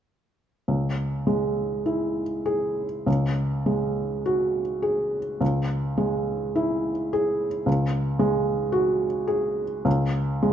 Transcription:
felt piano
0.68 C#2
1.27 G#3
1.86 E4
2.46 G#4
3.06 C#2
3.66 G#3
4.26 F#4
4.82 G#4
5.41 C#2
5.98 G#3
6.55 E4
7.13 G#4
7.66 C#2
8.19 G#3
8.72 F#4
9.28 G#4
9.85 C#2
10.43 G#3

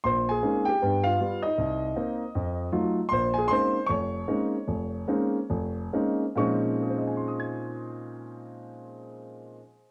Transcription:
grand piano
0.04 A#1 C5 C6
0.29 G#4 G#5
0.43 G#3 A#3 C4 C#4 D#4
0.65 G4 G5
0.82 G2 B3
1.04 F4 F5
1.20 G3 B3 F4
1.43 D#4 D#5
1.58 C2
1.96 A#3 C4 D#4
2.35 F2
2.72 F#3 A3 D#4 F4
3.09 A#1 C6
3.13 C5
3.34 G#5
3.38 G#4
3.48 G#3 A#3 C4 C#4 D#4 C6
3.52 C5
3.87 F1 C#6
3.91 C#5
4.28 G#3 A#3 C4 C#4 D#4
4.68 F1
5.08 G#3 A#3 C4 C#4 D#4
5.50 F1
5.93 G#3 A#3 C4 C#4 D#4
6.36 A#2 F3 G#3 C4 C#4 D#4 C#6
6.82 G#4
6.90 C5
6.98 D#5
7.07 G#5
7.17 C6
7.28 D#6
7.40 G#6

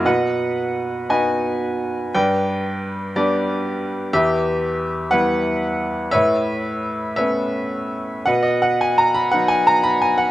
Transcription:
grand piano
0.05 B2 B4 D#5 F#5
1.09 B3 D#4 F#4 B4 D#5 G#5
2.15 G2 B4 D5 G5
3.16 G3 B3 D4 G4 B4 D5
4.13 E2 G4 B4 E5
5.11 G3 B3 E4 B4 F#5
6.11 A2 B4 C#5 E5
7.16 A3 B3 C#4 B4 C#5 E5
8.26 B2 B4 D#5 F#5
8.43 D#5
8.62 F#5
8.81 G#5
8.98 A#5
9.15 B5
9.32 F#3 B3 D#4 F#5
9.48 G#5
9.67 A#5
9.84 B5
10.02 G#5
10.18 F#5

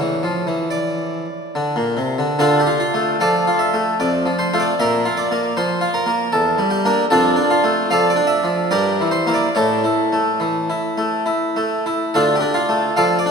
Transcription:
harpsichord
Already playing: C#5
0.00 E3
0.23 F3
0.47 E3
0.71 D5
1.55 D3
1.76 A#2
1.97 C3
2.18 D3
2.39 D3 D4 F4 A4
2.60 G4
2.67 F4
2.80 F4
2.94 A3
3.20 F3 A4 D5 F5
3.47 F4
3.59 E5
3.74 A3
4.00 F2 D5
4.26 F3
4.39 C5
4.53 A3 F4
4.60 D5
4.80 A#2 A#4 E5
5.05 F4
5.17 D5
5.32 A#3
5.57 F3 C5
5.81 F4
5.94 A#4
6.06 A#3
6.33 E2 A4
6.58 G3
6.70 G4
6.85 A#3 D4
7.10 F2 D4 F4 A4
7.36 D4
7.51 F4
7.64 A3
7.90 F3 A4 D5 F5
8.10 D5
8.16 D4
8.27 E5
8.44 F3
8.71 G2 G4 A#4 D5
9.01 E3
9.11 C5
9.27 A#3 E4
9.34 D5
9.55 A2 E4 A4 C#5
9.84 E4
10.13 A3
10.40 E3
10.70 E4
10.98 A3
11.26 E4
11.56 A3
11.86 E4
12.14 D2 D4 F4 A4
12.36 G4
12.41 D4
12.54 F4
12.69 A3
12.96 F3 A4 D5 F5
13.19 D5
13.26 D4

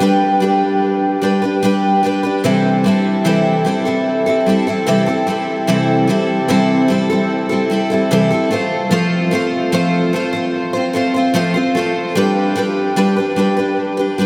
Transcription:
twelve-string acoustic guitar
0.00 G3 D4 G4 B4
0.40 G3 D4 G4 B4
1.22 G3 D4 G4 B4
1.42 D4 G4 B4
1.63 G3 D4 G4 B4
2.03 G3 D4 G4 B4
2.23 D4 G4 B4
2.44 C3 E3 G3 C4 E4 A4
2.84 G3 C4 E4 A4
3.25 C3 E3 G3 C4 E4 A4
3.65 G3 C4 E4 A4
3.85 G3 C4 E4 A4
4.26 G3 C4 E4 A4
4.46 G3 C4 E4 A4
4.67 G3 C4 E4 A4
4.87 C3 E3 G3 C4 E4 A4
5.06 G3 C4 E4 A4
5.27 G3 C4 E4 A4
5.67 C3 E3 G3 C4 E4 A4
6.07 G3 C4 E4 A4
6.48 C3 E3 G3 C4 E4 A4
6.88 G3 C4 E4 A4
7.10 G3 C4 E4 A4
7.49 G3 C4 E4 A4
7.70 G3 C4 E4 A4
7.90 G3 C4 E4 A4
8.11 C3 E3 G3 C4 E4 A4
8.31 G3 C4 E4 A4
8.51 A3 C4 F4 C5
8.91 F3 A3 C4 F4 C5
9.31 A3 C4 F4 C5
9.72 F3 A3 C4 F4 C5
10.13 A3 C4 F4 C5
10.33 C4 F4 C5
10.73 C4 F4 C5
10.93 A3 C4 F4 C5
11.14 C4 F4 C5
11.34 F3 A3 C4 F4 C5
11.54 C4 F4 C5
11.75 A3 C4 F4 C5
12.15 G3 D4 G4 B4
12.56 G3 D4 G4 B4
12.96 G3 D4 G4 B4
13.16 D4 G4 B4
13.36 G3 D4 G4 B4
13.57 D4 G4 B4
13.97 D4 G4 B4
14.18 G3 D4 G4 B4

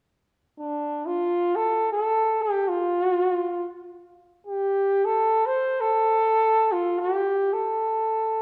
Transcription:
flugelhorn
0.59 D4
1.06 F4
1.56 A4
1.93 A4
2.42 G4
2.69 F4
4.47 G4
5.05 A4
5.46 C5
5.81 A4
6.72 F4
7.00 G4
7.54 A4

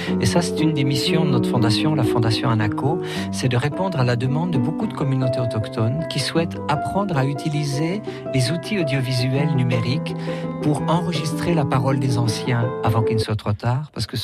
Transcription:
nylon-string guitar
Already playing: A3
0.07 F#2
0.33 A3
0.58 D#4
0.83 A3
1.06 F#3
1.32 D#4
1.55 G#2
1.79 C4
2.04 F#4
2.32 C4
2.60 D#3
2.87 F#4
3.16 G2
3.43 C4
3.71 C4 E4
3.99 G2
4.26 B3
4.54 B3 D4
4.81 C3
5.01 C5
5.22 E5
5.40 E4
5.61 C5
5.79 E5
5.99 E4
6.19 C5
6.35 G2
6.55 B4
6.75 F5
6.96 F4
7.15 B4
7.35 F5
7.54 F4
7.73 B4
7.91 C3
8.07 G4
8.26 E5
8.46 E4
8.64 G4
8.81 E5
8.99 E4
9.19 G4
9.37 E3
9.55 G4
9.72 C5
9.91 C4
10.09 G4
10.27 C5
10.44 C4
10.61 G4
10.78 E3
10.97 G#4
11.15 D5
11.32 D4
11.52 G#4
11.72 D5
11.90 D4
12.08 G#4
12.26 A2
12.45 A4
12.62 C5
12.84 C4
13.01 A4

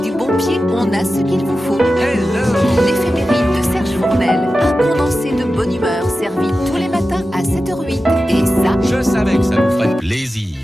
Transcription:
upright piano
Already playing: D3 F#3 D4 E4 F#4 B4
0.14 E4
0.29 F#2 A4
0.46 F#4
0.62 F#3
0.81 G3
0.98 F#3
1.14 C#3
1.31 F#3
1.48 F#4
1.65 C#4
1.79 E2 B4
1.96 F#4
2.14 G3
2.29 A3
2.47 G3
2.54 C#5
2.63 B2
2.77 G3 B4
2.97 F#4
3.13 E4
3.29 B2 D5
3.48 F#4
3.65 F#3
3.80 G3
3.95 F#3
4.03 E5
4.12 B3
4.28 F#3 F#5
4.46 F#4
4.54 D5
4.64 D4
4.79 D3 B4
4.97 F#4
5.14 A3
5.32 B3
5.48 A3
5.66 F#3
5.82 A3 A4
6.02 F#4
6.19 E4
6.37 F#2 F#4
6.58 C#4
6.77 F#3
6.94 G3
7.12 F#3
7.32 C#3
7.51 F#3
7.70 C#4
7.88 A3
8.05 E2 E5
8.32 G3 B3 F#4
8.57 G3 B3 F#4
8.83 G3 B3 F#4
9.06 G3 B3 F#4
9.33 G3 B3 F#4
9.56 B2 C#5
9.84 F#3 D4 F#4

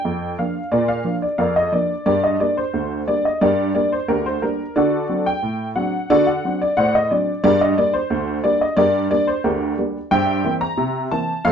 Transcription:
honky-tonk piano
Already playing: G5
0.05 F2
0.39 F3 A#3 D4 F5
0.72 A#2 F4 A#4 D5
0.88 F5
1.05 F3 A#3 D4
1.22 D5
1.38 F2 A#4 D5 F5
1.56 D#5
1.72 F3 A#3 D4 D5
2.06 G2 G4 A#4 D5
2.24 D#5
2.40 G3 A#3 D4 D5
2.57 C5
2.74 D2
3.08 G3 A#3 D4 D5
3.25 D#5
3.41 G2 G4 A#4 D5
3.75 G3 A#3 D4 D5
3.92 C5
4.08 D2 D4 G4 A#4
4.26 C5
4.42 G3 A#3 D4 A#4
4.76 D3 F#4 A4 D5
5.09 F#3 C4 D4
5.26 G5
5.43 A2
5.76 F#3 C4 D4 F#5
6.10 D3 F#4 A4 D5
6.27 F#5
6.45 F#3 C4 D4
6.61 D5
6.77 A2 C5 D5 F#5
6.95 D#5
7.11 F#3 C4 D4 D5
7.44 G2 G4 A#4 D5
7.61 D#5
7.78 G3 A#3 D4 D5
7.94 C5
8.10 D2
8.44 G3 A#3 D4 D5
8.61 D#5
8.77 G2 G4 A#4 D5
9.11 G3 A#3 D4 D5
9.27 C5
9.44 D2 D4 G4 A#4
9.78 G3 A#3 D4
10.11 G2 C5 E5 G5
10.45 E3 A#3 C4
10.61 A#5
10.78 C3
11.11 E3 A#3 C4 A5
11.45 F2 A3 A4 C5 F5

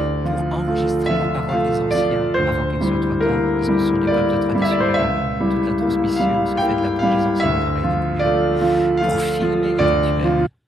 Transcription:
grand piano
Already playing: D2 D5
0.24 F3 F4
0.67 A3 F4
1.06 F3 E5
1.10 F4
1.49 A3 F4 F5
1.91 D5
1.95 F3 F4
2.34 D2 C5
2.80 G3 E4
3.20 A#3 E4 A#4
3.68 G3 E4
4.07 A#3 E4 D5
4.55 G3 E4
4.62 E5
4.71 D5
4.80 C5
4.89 D5
4.94 E5
4.98 C#2
5.40 G3 E4
5.80 A#3 E4
6.16 G3 E4 F5
6.57 A#3 G5
6.61 E4
6.99 G3 E4 F5
7.40 D2 E5
7.83 F3 F4
8.19 A3 F4 D5
8.61 F3 F4
8.97 A3 F5
9.02 F4
9.42 F3 F4
9.78 D2 D5
10.23 F3 F4

